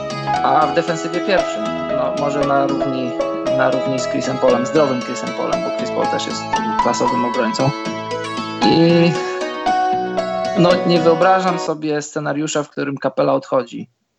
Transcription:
Already playing: C#3 E4 D#5
0.10 C#2 G#4
0.27 G#5
0.34 E2 E3 F#5
0.61 E2 G#4
0.88 E5
1.14 E4
1.37 G#4 E5
1.65 E2 E4
1.89 D#5
2.17 E2 G#4
2.41 E2 E3 C#5
2.69 E2 G#4
2.80 E5
3.19 E4 C#5
3.46 G#4 D#5
3.72 E4
3.85 E1
3.98 E5
4.24 G#4
4.48 A1 A3 C#5
4.75 A1 A4
5.01 C#5
5.27 E4
5.52 A4 E5
5.79 A1 E4
6.02 C#5 G#5
6.30 A1 A4
6.53 A1 A3 A5
6.79 A1 A4 B5
7.05 C#5 B5
7.34 E4
7.60 A4
7.85 A1 E4
8.11 B4
8.24 C#5
8.37 A1 A4
8.62 B1 B3 G#5
8.89 B1 F#4
9.15 C#5
9.41 D#4
9.66 F#4 F#5
9.92 B1
10.17 C#5 E5
10.44 B1 F#4
10.57 D#5
10.69 B1 B3 C#5
10.96 B1 F#4
11.22 C#5
11.47 D#4

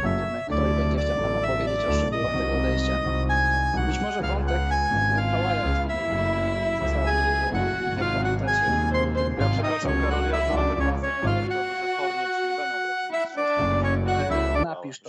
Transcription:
0.03 F#1 F#2 C#3 F#3 A3 F#4 E5
0.47 D2 D3 F#3 A3
0.51 E4 D5
0.97 D5
1.16 A1 A2 D3 F#3 A3
1.21 E4
1.43 E5
1.66 D5
1.87 D2 D3 F#3 A3 E4
2.11 A#1 D#5
2.17 A1
2.22 A#1
2.28 B1
2.32 C2 C3 D#3 G#3 C4 F#4
3.02 C2 C3 D#3 G#3 C4
3.06 F#4
3.29 G#5
3.73 C2 C3 D#3 G#3 C4 F#4 F#5
4.19 C#2 C#3 G#3 B3 F4
4.23 F5
4.47 F#5
4.71 G#5
4.89 G#1 G#2 C#3 G#3 B3 F4
5.15 F4 F5
5.62 C#2 C#3 G#3 B3 F4
5.87 E4 E5
5.92 D#2
5.98 E2
6.05 F2 C#3
6.10 F#1 F#2 F#3 A3 E4
6.80 C#2 C#3 F#3 A3 E4
7.05 G#4 G#5
7.51 F#1 F#2 C#3 F#3 A3 E4 F#4 F#5
7.75 F#1
7.81 F1
7.86 F#1
7.92 G1 C3
7.97 G#1 G#2 F#3 G#3 D#4 F4
8.01 F5
8.21 F#4 F#5
8.44 G#4 G#5
8.66 D#1 D#2 C3 F#3 G#3
8.70 D#4
8.91 C5 C6
9.14 C5 C6
9.36 G#1 G#2 C3 F#3 G#3 D#4 F4 F5
9.62 D#4 D#5
9.81 C#2 C#3 F#3 A3 C#4
9.85 F#4 C#5
10.08 F#4 F#5
10.31 E4 E5
10.53 C#2 C#3 F#3 A3 D4 F#4 D5
10.76 C#2 C#3 F3 G#3 C#4 F4 C#5
11.01 C#4 C#5
11.23 G#1 G#2 C#3 F3 G#3 F4 F5
11.47 F#4 F#5
13.10 E4 E5
13.35 D4 D5
13.57 F#1 F#2 C#3 F#3 A3 F#4
13.82 C#4 C#5
14.06 F#4 F#5
14.29 C#2 F#3 A3 E4 F#4 E5
14.54 D4 D5

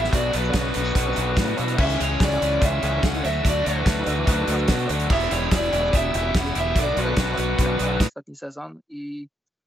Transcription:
Already playing: E4 G4 E5
0.04 snare
0.10 B1 B2 F#3 B3 D4 F#4, kick, closed hi-hat
0.14 D5
0.31 B1 B2 F#3 B3 D4 F#4, closed hi-hat
0.36 B4
0.53 B1 B2 F#3 B3 D4 F#4, kick, snare, closed hi-hat
0.74 B1 B2 F#3 B3 D4 F#4, closed hi-hat
0.95 B1 B2 F#3 B3 D4 F#4, kick, closed hi-hat
1.16 B1 B2 F#3 B3 D4 F#4, closed hi-hat
1.36 A2 B2 F#3 B3 D4 F#4, kick, snare, closed hi-hat
1.47 closed hi-hat
1.56 B2 F#3 B3 D4 F#4, closed hi-hat
1.68 closed hi-hat
1.77 C#2 C#3 E3 G#3 C#4 G#4, kick, crash
1.81 E5
1.90 closed hi-hat
1.98 C#2 C#3 E3 G#3 C#4 G#4 C#5, closed hi-hat
2.19 C#2 C#3 E3 G#3 C#4 G#4 D5, kick, snare, closed hi-hat
2.31 closed hi-hat
2.40 C#2 C#3 E3 G#3 C#4 G#4, closed hi-hat
2.60 C#2 C#3 E3 G#3 C#4 G#4, kick, closed hi-hat
2.65 E5
2.81 C#2 C#3 E3 G#3 C#4 G#4, closed hi-hat
3.01 C#2 C#3 E3 G#3 C#4 G#4 F#5, kick, snare, closed hi-hat
3.15 closed hi-hat
3.23 D2 D3 F#3 A3 D4 F#4 E5, closed hi-hat
3.43 D2 D3 F#3 A3 D4 F#4, kick, closed hi-hat
3.48 D5
3.62 D2 D3 F#3 A3 D4 F#4, closed hi-hat
3.67 B4
3.84 D2 D3 F#3 A3 D4 F#4, kick, snare, closed hi-hat
4.06 D2 D3 F#3 A3 D4 F#4, closed hi-hat
4.27 D2 D3 F#3 A3 D4 F#4, kick, closed hi-hat
4.47 D2 D3 F#3 A3 D4 F#4, closed hi-hat
4.68 B2 D3 F#3 A3 D4 F#4, kick, snare, closed hi-hat
4.79 closed hi-hat
4.89 D2 D3 F#3 A3 D4 F#4, closed hi-hat
4.99 closed hi-hat
5.10 E1 E3 B3 E4 G4 E5, kick, crash
5.20 closed hi-hat
5.30 E1 E3 B3 E4 G4 C#5, closed hi-hat
5.51 E1 E3 B3 E4 G4 D5, kick, snare, closed hi-hat
5.62 closed hi-hat
5.71 E1 E3 B3 E4 G4, closed hi-hat
5.92 E1 E3 B3 E4 G4, kick, closed hi-hat
5.96 E5
6.13 E1 E3 B3 E4 G4, closed hi-hat
6.34 E1 E3 B3 E4 G4 F#5, kick, snare, closed hi-hat
6.46 closed hi-hat
6.54 E1 E3 B3 E4 G4, closed hi-hat
6.59 E5
6.75 B1 B2 F#3 B3 D4 F#4, kick, closed hi-hat
6.81 D5
6.96 B1 B2 F#3 B3 D4 F#4 B4, closed hi-hat
7.16 B1 B2 F#3 B3 D4 F#4, kick, snare, closed hi-hat
7.37 B1 B2 F#3 B3 D4 F#4, closed hi-hat
7.58 B1 B2 F#3 B3 D4 F#4, kick, closed hi-hat
7.78 B1 B2 F#3 B3 D4 F#4, closed hi-hat
8.00 A2 B2 F#3 B3 D4 F#4, kick, snare, closed hi-hat

